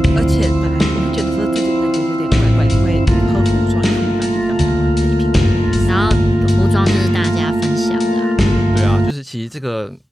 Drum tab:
HH |xxxxxxxx|xxxxxxxx|xxxxxxxx|
SD |--o---o-|--o---o-|--o---o-|
BD |o-----o-|o-----o-|o-----o-|